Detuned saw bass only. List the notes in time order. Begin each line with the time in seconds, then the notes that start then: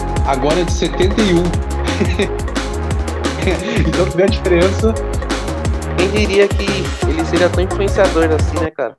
0.00 F#1
0.85 F#1
1.36 F1
1.53 C#2
1.88 F2
2.22 G#1
2.74 D#2
4.28 C#2
4.62 F2
4.96 G#1
5.48 D#2
7.02 D#2
7.36 G2
7.71 A#1
8.22 F2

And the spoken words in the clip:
agora é de 71%. então tu vê a diferença. Quem diria que ele seria tão influenciador assim, né, cara?